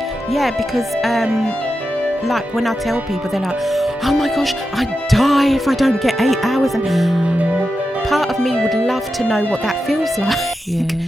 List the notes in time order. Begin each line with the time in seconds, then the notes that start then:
Already playing: E3 C4 E4 E5
0.06 D5
0.11 G2 E3 C4 E4 C5
0.49 G2 E3 C4 E4 E5
0.66 G2 D3 C4 E4 G5
0.88 E5
1.06 G2 D3 C4 E4 F5
1.23 G2 D3 C4 E4 G5
1.44 F5
1.61 D3 C4 E4 E5
1.79 G2 D3 C4 E4 D5
2.17 G2 D3 C4 E4 C5
2.36 G2 D3 B3 D4 B4
2.74 G2 D3 B3 D4
2.93 G2 D3 B3 D4
3.31 D3 B3 D4
3.49 G2 D3 B3 D4
3.87 G2 D3 B3 D4
4.03 G2 E3 C4 G5
4.08 E4
4.23 E5
4.42 G2 E3 C4 F5
4.46 E4
4.59 G2 E3 C4 E4 G5
4.88 E5
4.96 E4 E5
5.00 E3 C4
5.12 G2 E3 C4 D5 E5
5.17 E4 D5
5.36 C5
5.52 G2 E3 C4 E4 B4
5.71 A2 D3 B3 G4 A4
6.10 A2 D3 B3 G4
6.28 A2 D3 B3 G4
6.65 D3 B3 G4
6.83 A2 D3 B3 G4
7.22 A2 D3 B3 G4
7.32 C5
7.38 G2 D3 B3 G4 B4
7.60 D3 B3 G4
7.77 G2 D3 B3 G4 D5
7.95 G2 D3 B3 G4 F5
8.15 G2 D3 B3 G4 G5
8.33 D3 B3 G4 G5
8.50 G2 D3 B3 G4 E5
8.71 D3 B3 G4
8.88 G2 D3 B3 G4 D5
9.01 A2 G5
9.06 F3 C4 F4 F5
9.26 F3 C4 F4
9.43 A2 F3 C4 F4 E5
9.60 A2 F3 C4 F4 F5
9.81 A2 F3 C4 F4 D5
9.99 F3 C4 F4 E5
10.17 A2 F3 C4 F4 F5
10.38 F3 C4 F4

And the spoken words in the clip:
Yeah, because um like when I tell people they're like, "Oh my gosh, I die if I don't get 8 hours." And Mm, part of me would love to know what that feels like yeah.